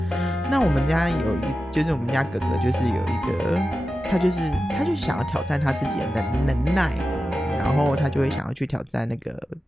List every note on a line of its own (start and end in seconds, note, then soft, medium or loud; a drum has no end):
0.00 0.55 F2 medium
0.11 0.57 F4 medium
0.11 0.57 G#4 medium
0.11 0.57 C5 medium
0.11 0.57 F5 loud
0.11 cowbell loud
0.11 high conga soft
0.11 low agogo medium
0.29 high conga soft
0.44 cowbell medium
0.44 high conga medium
0.44 low timbale medium
0.44 low agogo loud
0.60 1.07 C2 medium
0.60 0.82 G3 medium
0.60 0.83 G#3 soft
0.60 0.83 D#4 medium
0.60 0.76 G#4 medium
0.60 0.76 C5 medium
0.60 0.77 D#5 loud
0.60 cowbell medium
0.60 high conga loud
0.77 1.08 F4 medium
0.77 1.08 G#4 medium
0.77 1.08 C5 medium
0.77 1.08 F5 medium
0.77 cowbell medium
0.77 high conga soft
0.77 low agogo medium
0.93 high conga soft
0.93 low agogo loud
1.09 1.86 C2 medium
1.09 1.41 D#4 medium
1.09 1.41 G#4 medium
1.09 1.41 C5 medium
1.09 1.41 D#5 medium
1.09 cowbell medium
1.09 high conga medium
1.09 low timbale medium
1.26 high conga medium
1.26 low agogo medium
1.43 2.07 G3 medium
1.43 2.08 A#3 medium
1.43 2.08 E4 medium
1.43 cowbell loud
1.43 high conga soft
1.43 low agogo loud
1.59 high conga soft
1.75 cowbell medium
1.75 high conga medium
1.75 low timbale medium
1.75 low agogo medium
1.91 2.37 G2 loud
1.91 high conga soft
2.08 2.23 G3 medium
2.08 2.24 A#3 soft
2.08 2.23 E4 medium
2.08 cowbell loud
2.08 high conga soft
2.08 low conga loud
2.08 low agogo loud
2.25 high conga soft
2.25 low conga medium
2.25 low agogo medium
2.40 3.17 F2 loud
2.40 2.57 A#5 medium
2.40 cowbell medium
2.40 high conga medium
2.40 low timbale medium
2.40 low agogo loud
2.57 2.73 G5 loud
2.57 high conga soft
2.74 3.20 G3 medium
2.74 3.21 G#3 medium
2.74 3.21 D#4 medium
2.74 2.90 G#5 medium
2.74 cowbell loud
2.74 high conga soft
2.74 low agogo medium
2.91 3.06 A5 loud
2.91 high conga soft
3.07 3.23 A#5 loud
3.07 cowbell medium
3.07 high conga loud
3.07 low timbale medium
3.07 low agogo loud
3.07 claves medium
3.22 3.68 F2 medium
3.22 3.39 C6 loud
3.22 cowbell medium
3.22 high conga loud
3.39 3.55 A#5 medium
3.39 cowbell loud
3.39 high conga soft
3.39 low agogo medium
3.55 3.70 G3 soft
3.55 3.70 G#3 soft
3.55 3.71 D#4 medium
3.55 3.71 G5 medium
3.55 high conga soft
3.55 low agogo loud
3.55 claves medium
3.71 4.48 C2 medium
3.71 3.88 F5 medium
3.71 cowbell medium
3.71 high conga medium
3.71 low timbale medium
3.88 4.04 D#5 loud
3.88 high conga medium
3.88 low agogo medium
4.04 4.26 G3 medium
4.04 4.26 A#3 medium
4.04 4.26 E4 medium
4.04 4.20 E5 medium
4.04 cowbell loud
4.04 high conga soft
4.04 low agogo loud
4.04 claves medium
4.20 4.36 F5 loud
4.20 high conga soft
4.37 4.53 G5 medium
4.37 cowbell medium
4.37 high conga medium
4.37 low timbale medium
4.37 low agogo loud
4.53 4.99 G2 loud
4.53 4.69 G#5 loud
4.53 high conga soft
4.70 4.85 G3 soft
4.70 4.85 A#3 soft
4.70 4.85 E4 medium
4.70 4.80 G5 loud
4.70 cowbell loud
4.70 high conga soft
4.70 low conga medium
4.70 low agogo loud
4.70 claves medium
4.86 high conga soft
4.86 low conga medium
4.86 low agogo medium
5.02 5.79 F2 medium
5.02 cowbell medium
5.02 high conga medium
5.02 low timbale medium
5.02 low agogo loud
5.02 claves medium
5.18 5.35 A#5 medium
5.18 high conga soft
5.35 5.51 G#5 medium
5.35 cowbell loud
5.35 high conga soft
5.35 low agogo medium
5.51 5.67 C5 medium
5.51 high conga soft
5.68 5.84 D#5 medium
5.68 cowbell medium
5.68 high conga loud
5.68 low timbale medium
5.68 low agogo loud
5.68 claves medium
5.83 6.30 F2 medium
5.83 6.62 G3 medium
5.83 6.63 G#3 medium
5.83 6.63 D#4 medium
5.83 6.00 G5 loud
5.83 cowbell medium
5.83 high conga medium
6.01 6.17 G#5 medium
6.01 cowbell loud
6.01 high conga soft
6.01 low agogo medium
6.17 6.27 F5 loud
6.17 high conga soft
6.17 low agogo loud
6.17 claves medium
6.32 7.09 C2 medium
6.32 cowbell medium
6.32 high conga medium
6.32 low timbale loud
6.50 high conga medium
6.50 low agogo medium
6.66 7.93 G3 medium
6.66 7.94 A#3 soft
6.66 7.94 E4 medium
6.66 cowbell loud
6.66 high conga soft
6.66 low agogo loud
6.66 claves medium
6.83 high conga soft
6.99 7.30 G4 medium
6.99 7.30 C5 medium
6.99 7.30 E5 medium
6.99 7.30 G5 medium
6.99 cowbell medium
6.99 high conga medium
6.99 high timbale loud
6.99 low agogo medium
7.10 high timbale medium
7.15 7.61 E2 medium
7.15 high conga soft
7.20 high timbale medium
7.31 7.48 A#4 medium
7.31 7.48 E5 medium
7.31 7.47 G5 medium
7.31 7.48 A#5 medium
7.31 cowbell loud
7.31 high conga soft
7.31 low conga medium
7.31 high timbale medium
7.31 low agogo loud
7.31 claves medium
7.47 7.65 G4 medium
7.47 7.65 C5 medium
7.47 7.65 E5 medium
7.47 7.64 G5 loud
7.47 high conga soft
7.47 low conga medium
7.47 low agogo medium
7.53 low timbale loud
7.64 8.39 F2 medium
7.64 7.81 G4 medium
7.64 7.81 C5 medium
7.64 7.81 E5 medium
7.64 7.81 G5 medium
7.64 cowbell medium
7.64 high conga medium
7.64 low timbale medium
7.64 low agogo loud
7.64 claves medium
7.81 high conga soft
7.86 low timbale loud
7.97 cowbell loud
7.97 high conga soft
7.97 low agogo medium
8.14 8.39 F3 medium
8.14 8.39 G#3 soft
8.14 8.39 D#4 medium
8.14 high conga soft
8.30 8.39 G#4 medium
8.30 8.39 D#5 medium
8.30 8.39 F5 medium
8.30 8.39 G#5 medium
8.30 cowbell medium
8.30 high conga loud
8.30 low timbale medium
8.30 low agogo loud
8.30 claves medium